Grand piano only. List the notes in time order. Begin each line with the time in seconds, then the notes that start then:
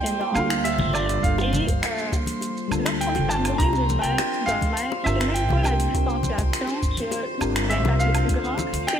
Already playing: G5
0.34 F5
0.64 E5
0.94 D5
1.23 F5
3.01 G5
3.29 A5
3.58 A#5
4.01 G5
4.46 F5
5.04 E5
5.34 G5
5.63 G5
7.70 E5
7.99 F5
8.87 G5